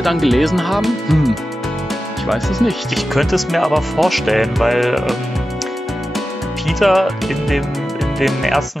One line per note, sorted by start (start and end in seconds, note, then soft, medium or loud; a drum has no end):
0.00 0.31 A2 medium
0.00 2.40 B2 medium
0.00 2.40 A3 medium
0.00 0.04 C#4 loud
0.00 2.40 C#4 medium
0.00 0.29 C#4 medium
0.00 0.04 E4 medium
0.00 0.33 F#4 medium
0.00 0.05 A4 medium
0.00 0.05 B4 loud
0.04 0.16 B1 medium
0.04 0.29 E4 medium
0.04 0.29 A4 medium
0.04 0.29 B4 medium
0.04 closed hi-hat medium
0.19 0.28 A#1 medium
0.19 closed hi-hat soft
0.31 0.51 A1 loud
0.31 1.07 A2 medium
0.31 0.55 C#4 medium
0.31 0.55 E4 medium
0.31 0.58 E4 medium
0.31 0.56 A4 medium
0.31 0.56 C#5 medium
0.31 kick loud
0.31 closed hi-hat medium
0.46 closed hi-hat soft
0.57 0.82 C#4 medium
0.57 0.82 E4 medium
0.57 1.60 E4 medium
0.57 0.82 A4 medium
0.57 0.82 B4 medium
0.57 closed hi-hat medium
0.72 0.81 A1 medium
0.72 closed hi-hat soft
0.84 1.08 C#4 medium
0.84 1.08 E4 medium
0.84 1.09 A4 medium
0.84 1.09 B4 medium
0.84 snare loud
0.84 closed hi-hat medium
0.99 closed hi-hat soft
1.10 1.31 A1 medium
1.10 1.35 C#4 medium
1.10 1.35 E4 medium
1.10 1.35 A4 medium
1.10 1.36 B4 medium
1.10 kick medium
1.10 closed hi-hat medium
1.25 closed hi-hat medium
1.37 1.61 C#4 medium
1.37 1.62 E4 medium
1.37 1.62 A4 medium
1.37 1.62 B4 medium
1.37 closed hi-hat medium
1.52 closed hi-hat soft
1.63 1.84 F#1 medium
1.63 1.88 C#4 loud
1.63 1.88 E4 loud
1.63 1.88 A4 medium
1.63 1.88 B4 loud
1.63 closed hi-hat medium
1.79 closed hi-hat soft
1.90 2.14 C#4 loud
1.90 2.15 E4 loud
1.90 2.15 A4 loud
1.90 2.15 C#5 loud
1.90 snare loud
1.90 closed hi-hat medium
2.05 closed hi-hat soft
2.16 2.37 C2 medium
2.16 2.41 C#4 medium
2.16 2.41 E4 medium
2.16 2.41 A4 medium
2.16 2.42 B4 medium
2.16 closed hi-hat medium
2.32 closed hi-hat medium
2.43 2.63 B1 loud
2.43 3.19 B2 medium
2.43 6.64 B3 medium
2.43 2.68 C#4 loud
2.43 6.64 C#4 medium
2.43 2.68 D4 loud
2.43 6.64 D4 medium
2.43 2.68 F#4 loud
2.43 2.68 B4 loud
2.43 kick loud
2.43 closed hi-hat medium
2.58 closed hi-hat soft
2.69 2.94 C#4 medium
2.69 2.94 D4 medium
2.69 2.94 F#4 medium
2.69 2.95 A4 medium
2.69 closed hi-hat medium
2.85 2.94 B2 medium
2.85 closed hi-hat soft
2.96 3.17 B1 medium
2.96 3.21 C#4 medium
2.96 3.21 D4 medium
2.96 3.21 F#4 medium
2.96 3.25 G#4 loud
2.96 3.21 A4 medium
2.96 snare loud
2.96 closed hi-hat medium
3.11 closed hi-hat soft
3.22 3.43 C#2 medium
3.22 3.47 C#4 medium
3.22 3.47 D4 medium
3.22 3.48 F#4 medium
3.22 3.50 F#4 medium
3.22 3.48 B4 medium
3.22 kick medium
3.22 closed hi-hat medium
3.38 closed hi-hat medium
3.49 3.74 C#4 medium
3.49 3.74 D4 medium
3.49 3.75 E4 medium
3.49 3.74 F#4 medium
3.49 3.74 B4 medium
3.49 closed hi-hat medium
3.64 closed hi-hat soft
3.75 3.96 B1 medium
3.75 4.00 C#4 medium
3.75 4.00 D4 medium
3.75 4.05 E4 medium
3.75 4.01 F#4 medium
3.75 4.01 A4 medium
3.75 kick medium
3.75 closed hi-hat medium
3.91 closed hi-hat medium
4.02 4.27 C#4 medium
4.02 4.27 D4 medium
4.02 4.27 F#4 medium
4.02 4.58 F#4 medium
4.02 4.27 B4 loud
4.02 snare loud
4.02 closed hi-hat medium
4.18 4.26 C#2 medium
4.18 closed hi-hat soft
4.29 4.40 C#2 medium
4.29 4.53 C#4 medium
4.29 4.53 D4 medium
4.29 4.54 F#4 medium
4.29 4.54 B4 medium
4.29 closed hi-hat medium
4.44 4.53 C2 medium
4.44 closed hi-hat soft
4.55 4.76 B1 medium
4.55 5.32 B2 medium
4.55 4.80 C#4 medium
4.55 4.80 D4 medium
4.55 4.80 F#4 medium
4.55 4.85 G#4 medium
4.55 4.81 B4 loud
4.55 kick loud
4.55 closed hi-hat medium
4.71 closed hi-hat soft
4.82 5.06 C#4 medium
4.82 5.07 D4 medium
4.82 5.07 F#4 medium
4.82 5.36 F#4 medium
4.82 5.07 B4 medium
4.82 closed hi-hat medium
4.97 5.06 B1 medium
4.97 closed hi-hat soft
5.08 5.33 C#4 medium
5.08 5.33 D4 medium
5.08 5.33 F#4 medium
5.08 5.34 B4 medium
5.08 snare loud
5.08 closed hi-hat medium
5.24 closed hi-hat soft
5.35 5.55 B1 medium
5.35 5.60 C#4 medium
5.35 5.60 D4 medium
5.35 5.60 F#4 medium
5.35 6.38 F#4 medium
5.35 5.60 B4 medium
5.35 kick medium
5.35 closed hi-hat medium
5.50 closed hi-hat medium
5.61 5.86 C#4 medium
5.61 5.86 D4 medium
5.61 5.87 F#4 medium
5.61 5.87 B4 medium
5.61 closed hi-hat medium
5.77 closed hi-hat soft
5.88 6.09 A1 medium
5.88 6.13 C#4 medium
5.88 6.13 D4 medium
5.88 6.13 F#4 medium
5.88 6.13 B4 medium
5.88 closed hi-hat medium
6.03 closed hi-hat soft
6.15 6.39 C#4 loud
6.15 6.39 D4 loud
6.15 6.40 F#4 loud
6.15 6.40 B4 loud
6.15 snare loud
6.15 closed hi-hat medium
6.30 closed hi-hat soft
6.41 6.62 A#1 medium
6.41 6.66 C#4 medium
6.41 6.66 D4 medium
6.41 6.66 F#4 medium
6.41 6.66 B4 medium
6.41 closed hi-hat medium
6.57 closed hi-hat soft
6.68 6.88 A1 medium
6.68 7.44 A2 medium
6.68 8.70 B2 medium
6.68 8.70 A3 medium
6.68 6.92 C#4 loud
6.68 8.70 C#4 medium
6.68 6.93 E4 medium
6.68 6.93 A4 medium
6.68 6.93 B4 loud
6.68 kick loud
6.68 closed hi-hat medium
6.83 closed hi-hat soft
6.94 7.19 C#4 medium
6.94 7.19 E4 medium
6.94 7.19 A4 medium
6.94 7.20 C#5 medium
6.94 closed hi-hat medium
7.09 7.18 A2 medium
7.09 closed hi-hat soft
7.21 7.41 A1 medium
7.21 7.45 C#4 medium
7.21 7.46 E4 medium
7.21 7.46 A4 medium
7.21 7.51 A4 loud
7.21 7.46 B4 medium
7.21 snare loud
7.21 closed hi-hat medium
7.36 closed hi-hat soft
7.47 7.68 B1 medium
7.47 7.72 C#4 medium
7.47 7.72 E4 medium
7.47 7.75 F#4 medium
7.47 7.72 A4 medium
7.47 7.73 C#5 medium
7.47 kick medium
7.47 closed hi-hat medium
7.63 closed hi-hat medium
7.74 7.99 C#4 medium
7.74 7.99 E4 medium
7.74 8.00 E4 medium
7.74 7.99 A4 medium
7.74 7.99 B4 medium
7.74 closed hi-hat medium
7.89 closed hi-hat soft
8.01 8.21 A1 medium
8.01 8.25 C#4 medium
8.01 8.25 E4 medium
8.01 8.31 E4 medium
8.01 8.26 A4 medium
8.01 8.26 C#5 loud
8.01 kick medium
8.01 closed hi-hat medium
8.16 closed hi-hat medium
8.27 8.52 C#4 medium
8.27 8.52 E4 medium
8.27 8.70 F#4 medium
8.27 8.52 A4 medium
8.27 8.52 C#5 loud
8.27 snare loud
8.27 closed hi-hat medium
8.42 8.51 B1 medium
8.42 closed hi-hat medium
8.54 8.65 B1 medium
8.54 8.70 C#4 medium
8.54 8.70 E4 medium
8.54 8.70 A4 medium
8.54 8.70 B4 medium
8.54 closed hi-hat medium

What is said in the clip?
dann gelesen haben? Hm, ich weiß es nicht. Ich könnte es mir aber vorstellen, weil ähm, Peter in dem, in dem ersten